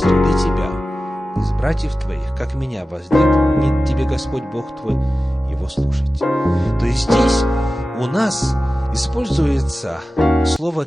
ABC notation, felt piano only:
X:1
M:4/4
L:1/8
Q:"Swing 16ths" 1/4=68
K:Bbm
V:1 name="Felt piano"
[G,DFAB]6- [G,DFAB] [E,DEFc]- | [E,DEFc]6 [D,DEFc]2 | [B,,B,DAc]6- [B,,B,DAc] [E,B,DGf] |]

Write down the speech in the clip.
среды тебя, из братьев твоих, как меня воздвигнет тебе Господь Бог твой, его слушать. То есть здесь у нас используется слово